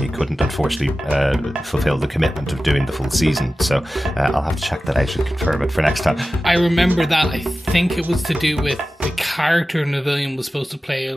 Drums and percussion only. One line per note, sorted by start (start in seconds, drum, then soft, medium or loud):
0.06 djembe slap medium
0.06 high conga medium
0.06 djembe tone medium
0.18 bombo rim soft
0.18 djembe tone loud
0.18 shekere soft
0.30 high conga soft
0.40 bombo rim loud
0.40 bombo low loud
0.40 cowbell soft
0.40 djembe tone loud
0.40 djembe bass medium
0.40 shekere medium
0.54 djembe slap medium
0.54 djembe tone medium
0.63 cowbell soft
0.63 djembe tone loud
0.63 high conga medium
0.63 low conga medium
0.76 djembe slap soft
0.76 high conga soft
0.76 shekere soft
0.87 bombo low medium
0.87 djembe slap medium
0.87 djembe tone loud
0.87 djembe bass medium
0.99 bombo rim medium
0.99 djembe tone medium
1.09 cowbell soft
1.09 djembe slap loud
1.09 shekere medium
1.22 bombo rim soft
1.22 djembe slap soft
1.22 low conga medium
1.33 bombo rim soft
1.33 bombo low loud
1.33 djembe slap medium
1.33 high conga medium
1.33 djembe bass soft
1.44 cowbell soft
1.44 djembe bass medium
1.56 bombo rim loud
1.56 djembe slap medium
1.56 shekere soft
1.67 bombo rim soft
1.67 djembe slap medium
1.67 high conga soft
1.67 shekere soft
1.77 bombo low loud
1.77 cowbell medium
1.77 djembe slap soft
1.77 low conga medium
1.77 djembe bass medium
1.90 djembe slap medium
1.90 high conga medium
1.90 djembe tone medium
2.01 bombo rim soft
2.01 djembe slap medium
2.01 high conga soft
2.14 high conga soft
2.23 bombo rim loud
2.23 bombo low loud
2.23 cowbell medium
2.23 djembe tone medium
2.23 djembe bass medium
2.36 bombo rim soft
2.36 djembe slap medium
2.36 djembe tone medium
2.46 cowbell medium
2.46 low conga medium
2.59 djembe tone medium
2.68 bombo rim soft
2.68 bombo low loud
2.68 djembe slap medium
2.68 djembe bass medium
2.71 djembe slap medium
2.80 bombo rim medium
2.80 djembe tone medium
2.91 bombo rim soft
2.91 cowbell soft
2.91 high conga soft
2.91 djembe tone medium
3.02 djembe slap medium
3.04 djembe slap medium
3.04 high conga soft
3.04 low conga medium
3.13 bombo low loud
3.13 high conga medium
3.13 djembe bass medium
3.25 cowbell medium
3.25 djembe tone medium
3.27 djembe tone loud
3.36 bombo rim loud
3.36 djembe slap medium
3.50 high conga soft
3.60 bombo low loud
3.60 cowbell medium
3.60 djembe slap soft
3.60 djembe tone loud
3.60 low conga medium
3.60 djembe bass medium
3.72 djembe slap medium
3.72 high conga medium
3.72 djembe tone medium
3.82 bombo rim soft
3.82 high conga soft
3.95 high conga soft
3.95 djembe tone loud
4.05 bombo rim loud
4.05 bombo low loud
4.05 cowbell medium
4.05 djembe bass medium
4.17 bombo rim soft
4.17 djembe tone medium
4.28 cowbell medium
4.28 high conga medium
4.28 djembe tone loud
4.28 low conga medium
4.39 djembe slap soft
4.50 bombo rim soft
4.50 bombo low loud
4.50 djembe slap loud
4.50 high conga soft
4.50 djembe bass loud
4.63 bombo rim medium
4.63 djembe tone medium
4.73 bombo rim soft
4.73 cowbell medium
4.73 high conga soft
4.84 djembe slap medium
4.84 high conga soft
4.84 low conga medium
4.96 bombo low loud
4.96 high conga medium
4.96 djembe bass medium
5.08 cowbell soft
5.08 djembe tone medium
5.19 djembe slap medium
5.19 djembe bass loud
5.30 high conga soft
5.30 djembe tone medium
5.41 bombo low loud
5.41 cowbell medium
5.41 djembe slap medium
5.41 low conga medium
5.43 djembe slap soft
5.43 djembe bass medium
5.43 shekere medium
5.52 djembe slap medium
5.52 high conga medium
5.55 djembe slap medium
5.55 djembe tone medium
5.63 bombo rim soft
5.63 high conga soft
5.63 djembe bass loud
5.75 high conga soft
5.75 djembe tone medium
5.87 bombo rim loud
5.87 bombo low loud
5.87 cowbell medium
5.87 djembe slap medium
5.87 djembe bass medium
5.87 shekere medium
5.99 bombo rim soft
5.99 djembe slap medium
6.01 djembe slap medium
6.01 djembe tone medium
6.09 cowbell medium
6.09 high conga medium
6.09 low conga medium
6.22 djembe slap soft
6.22 shekere medium
6.33 bombo rim soft
6.33 bombo low loud
6.33 djembe slap medium
6.33 djembe bass medium
6.44 bombo rim medium
6.44 djembe tone medium
6.55 bombo rim soft
6.55 cowbell medium
6.55 high conga soft
6.55 djembe tone medium
6.55 shekere medium
6.66 djembe slap medium
6.66 high conga soft
6.66 low conga medium
6.77 bombo low loud
6.77 high conga medium
6.77 djembe tone medium
6.77 djembe bass medium
6.90 cowbell medium
6.90 djembe tone medium
6.90 shekere soft
7.00 bombo rim loud
7.00 djembe slap medium
7.12 high conga soft
7.22 bombo low loud
7.22 cowbell medium
7.22 djembe slap soft
7.22 djembe tone loud
7.22 low conga medium
7.22 djembe bass medium
7.22 shekere medium
7.34 bombo rim soft
7.34 djembe slap medium
7.34 high conga medium
7.34 djembe tone medium
7.46 djembe tone loud
7.57 high conga soft
7.57 shekere soft
7.67 bombo rim loud
7.67 bombo low loud
7.67 cowbell medium
7.67 djembe tone loud
7.67 djembe bass medium
7.67 shekere medium
7.80 bombo rim soft
7.80 djembe slap medium
7.80 djembe tone medium
7.90 cowbell medium
7.90 djembe tone loud
7.90 high conga medium
7.90 low conga medium
8.03 bombo rim soft
8.03 djembe slap soft
8.03 shekere soft
8.12 bombo low loud
8.12 djembe slap medium
8.12 djembe tone loud
8.12 high conga soft
8.12 djembe bass medium
8.24 bombo rim medium
8.24 djembe tone medium
8.24 shekere soft
8.35 bombo rim soft
8.35 cowbell medium
8.35 djembe slap loud
8.35 high conga soft
8.35 shekere medium
8.46 djembe slap medium
8.46 low conga medium
8.46 shekere soft
8.57 bombo low loud
8.57 djembe slap soft
8.57 djembe slap loud
8.57 high conga medium
8.57 djembe bass medium
8.69 bombo rim soft
8.69 cowbell medium
8.69 djembe slap soft
8.69 djembe tone medium
8.69 shekere soft
8.79 bombo rim loud
8.79 djembe slap medium
8.79 high conga soft
8.92 bombo rim soft
8.92 djembe slap soft
9.02 bombo low medium
9.02 cowbell medium
9.02 djembe slap loud
9.02 low conga medium
9.02 djembe bass medium
9.02 shekere medium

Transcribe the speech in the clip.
he couldn't unfortunately uh, fulfill the commitment of doing the full season. So uh, I'll have to check that out and confirm it for next time. I remember that. I think it was to do with the character Nivellen was supposed to play a